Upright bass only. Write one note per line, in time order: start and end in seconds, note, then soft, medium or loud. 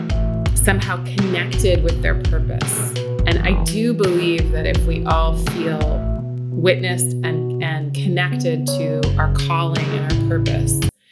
0.10 0.39 A1 loud
0.46 0.75 G#1 loud
1.53 2.12 G#1 medium
2.25 2.54 A1 medium
3.19 3.30 G1 medium
3.32 3.61 F#1 loud
4.39 4.98 A1 medium
5.11 5.40 F#1 medium
5.81 6.11 A1 medium
9.04 9.33 F#1 loud
10.11 10.70 A1 medium
10.82 10.89 F#1 loud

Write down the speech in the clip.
somehow connected with their purpose. And I do believe that if we all feel witnessed and, and connected to our calling and our purpose,